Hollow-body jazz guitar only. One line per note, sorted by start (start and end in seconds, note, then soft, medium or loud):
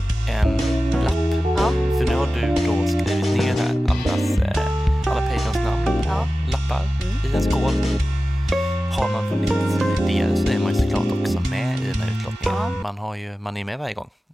0.93 1.08 F#3 medium
0.93 1.08 B3 medium
0.93 1.08 C#4 medium
1.59 1.88 F#3 soft
1.59 1.88 B3 soft
1.59 1.88 C#4 medium
2.08 2.37 D3 medium
2.08 2.37 A3 medium
2.08 2.37 C4 medium
2.08 2.37 F4 medium
3.39 3.54 F3 medium
3.39 3.54 B3 medium
3.39 3.54 D#4 medium
4.57 5.02 A4 medium
5.07 5.51 G4 medium
5.55 5.86 F4 medium
5.86 6.02 G4 medium
8.52 8.97 C#5 loud
9.02 9.46 C5 medium
9.51 9.81 A#4 medium
9.81 9.97 C5 loud
12.46 12.83 B4 medium